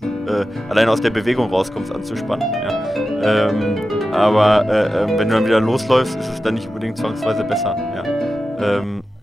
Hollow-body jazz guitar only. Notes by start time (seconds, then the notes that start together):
Already playing: F4
2.41 F5
2.54 D#5
2.70 E5
2.84 D5
2.96 C5
3.08 D5
3.23 E5
3.37 D5
3.49 C5
3.61 B4
3.76 A4
3.90 G#4
4.01 G4
4.13 F4
4.29 E4
4.44 A4
5.08 B4
5.36 C5
5.90 A4
7.22 E5
7.51 F5
8.05 D5